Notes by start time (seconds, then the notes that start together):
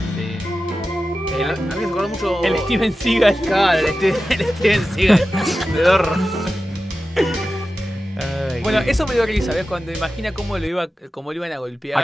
Already playing: G2
0.40 F#2, kick, hi-hat pedal, ride
0.45 F4
0.68 G3 B3 E4 A4, ride
0.84 E2 F4, kick, ride
1.15 G4
1.27 D#2, kick, hi-hat pedal, ride
1.56 D3 F3 C4 E4, ride
1.71 D2, kick, ride
1.76 F4
1.99 D4, ride
2.14 C2, kick, hi-hat pedal, ride
2.20 F4
2.43 G3 B3 F4 G4 A4, ride
2.57 G1, kick, ride
2.86 G1
3.00 B1, kick, hi-hat pedal, ride
3.05 F4
3.29 D4, ride
3.43 C2 E3 B3 D4, kick, ride
3.48 F4
3.75 G4
3.87 D2, kick, hi-hat pedal, ride
4.01 snare
4.15 snare, ride
4.30 E2, kick, ride
4.46 snare
4.60 snare
4.73 G2, kick, hi-hat pedal, ride
5.01 kick, ride
5.16 F#2, kick, ride
5.33 G4
5.43 F#2 F#4
5.47 E3 A3 C4
5.55 F4
5.60 E2, kick, hi-hat pedal, ride
5.67 E4
5.77 B4
5.85 A#4, ride
5.96 G#4
6.04 F2 A4, kick, ride
6.33 F3 A3 D#4 G4
6.47 G2, kick, hi-hat pedal, ride
6.75 ride
6.90 E2, kick, ride
7.18 E3 B3 D4 G4 B4, ride
7.34 F#2 G4, kick, hi-hat pedal, ride
7.77 G2, kick, ride
8.21 E2, kick, hi-hat pedal, ride
8.50 ride
8.64 A1 G3 C4 E4, kick, snare, ride
8.93 kick
9.07 C2, kick, snare, hi-hat pedal, ride
9.36 D3 C4 F#4, kick, ride
9.40 B4
9.51 D2, kick, ride
9.94 B1, kick, hi-hat pedal, ride
10.38 G1, kick, ride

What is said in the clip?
Sí. Eh, El- a, mí me acordar mucho... El Steven Seagal. Claro, el Steven, el Steven Seagal, pedorro. Ay, Bueno, qué- eso me dio risa, ¿ves? Cuando imagina cómo lo iba, cómo lo iban a golpear.